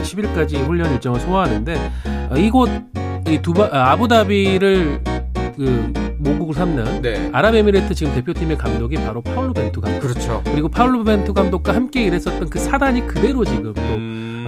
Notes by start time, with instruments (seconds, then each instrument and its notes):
0.23 sub bass D#2, steel-string acoustic guitar D#3 A#3 C#4 G4 A#4
0.54 steel-string acoustic guitar D#3 A#3 C#4 G4 A#4
0.84 steel-string acoustic guitar D#3 A#3 C#4 G4 A#4
1.13 sub bass G#1, steel-string acoustic guitar D#3 F#3 B3 D#4 G#4
1.44 sub bass A#1, steel-string acoustic guitar D#3 F#3 B3 D#4 G#4
1.74 sub bass B1, steel-string acoustic guitar D#3 F#3 B3 D#4 G#4
2.04 sub bass C#2, steel-string acoustic guitar C#3 G#3 B3 F4 G#4
2.35 steel-string acoustic guitar C#3 G#3 B3 F4 G#4
2.65 steel-string acoustic guitar C#3 G#3 B3 F4 G#4
2.93 sub bass F#2, steel-string acoustic guitar C#3 F3 A#3 C#4 F#4
3.26 steel-string acoustic guitar C#3 F3 A#3 C#4 F#4
3.55 steel-string acoustic guitar C#3 F3 A#3 C#4 F#4
3.84 sub bass F#2, steel-string acoustic guitar C#3 E3 A#3 C#4 F#4
4.14 steel-string acoustic guitar C#3 E3 A#3 C#4 F#4
4.45 steel-string acoustic guitar C#3 E3 A#3 C#4 F#4
4.73 sub bass B1, steel-string acoustic guitar B2 F#3 A#3 D#4 F#4
5.06 steel-string acoustic guitar B2 F#3 A#3 D#4 F#4
5.35 steel-string acoustic guitar B2 F#3 A#3 D#4 F#4
5.64 sub bass A#1, steel-string acoustic guitar F3 G#3 D4 F4 A#4
5.95 steel-string acoustic guitar F3 G#3 D4 F4 A#4
6.25 steel-string acoustic guitar F3 G#3 D4 F4 A#4
6.54 sub bass G1, steel-string acoustic guitar D3 F3 A#3 D4 G4
6.85 steel-string acoustic guitar D3 F3 A#3 D4 G4
7.14 steel-string acoustic guitar D3 F3 A#3 D4 G4
7.44 sub bass C#2, steel-string acoustic guitar C#3 G#3 B3 F4 G#4
7.75 steel-string acoustic guitar C#3 G#3 B3 F4 G#4
8.05 steel-string acoustic guitar C#3 G#3 B3 F4 G#4
8.34 sub bass C2, steel-string acoustic guitar C3 G3 A#3 D#4 G4
8.65 steel-string acoustic guitar C3 G3 A#3 D#4 G4
8.95 steel-string acoustic guitar C3 G3 A#3 D#4 G4
9.24 sub bass F2, steel-string acoustic guitar F3 C4 D#4 A4
9.55 steel-string acoustic guitar F3 C4 D#4 A4
9.85 steel-string acoustic guitar F3 C4 D#4 A4
10.14 sub bass A#1, steel-string acoustic guitar D3 F3 A#3 D4 A4
10.45 steel-string acoustic guitar D3 F3 A#3 D4 A4
10.75 steel-string acoustic guitar D3 F3 A#3 D4 A4
11.04 sub bass D2, steel-string acoustic guitar D3 A3 C4 F#4 A4
11.36 steel-string acoustic guitar D3 A3 C4 F#4 A4
11.65 steel-string acoustic guitar D3 A3 C4 F#4 A4
11.95 sub bass G1, steel-string acoustic guitar D3 F3 A#3 D4 G4
12.25 sub bass G1, steel-string acoustic guitar D3 F3 A#3 D4 G4
12.55 sub bass A1, steel-string acoustic guitar D3 F3 A#3 D4 G4
12.85 sub bass A#1, steel-string acoustic guitar F3 G#3 D4 F4 A#4
13.15 steel-string acoustic guitar F3 G#3 D4 F4 A#4
13.45 steel-string acoustic guitar F3 G#3 D4 F4 A#4
13.75 sub bass D#2, steel-string acoustic guitar D#3 F#3 C#4 D#4 A#4